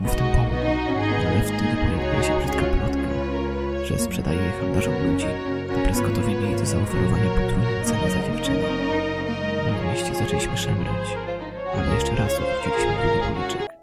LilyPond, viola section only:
\new Staff \with { instrumentName = "Viola section" } { \time 4/4 \key fis \major \tempo 4 = 123 << { dis'4 dis'4 dis'4 dis'4 | fis'4 fis'4 eis'4. r8 | r8 fis'4 fis'4 fis'4 fis'8 | eis'8 eis'4 eis'8 fis'8 fis'4 fis'8 |
\key des \major ees'4 ees'2 ees'4 | f'4 aes'16 f'8 ges'16 aes'16 c''8 bes'16 c''8 des''8 | des'1 | } \\ { r1 | r1 | r1 | r1 |
r1 | r1 | aes16 des'16 f'16 aes'16 f'16 des'16 aes16 des'16 f'16 aes'16 f'16 des'16 aes16 des'16 f'16 aes'16 | } >> }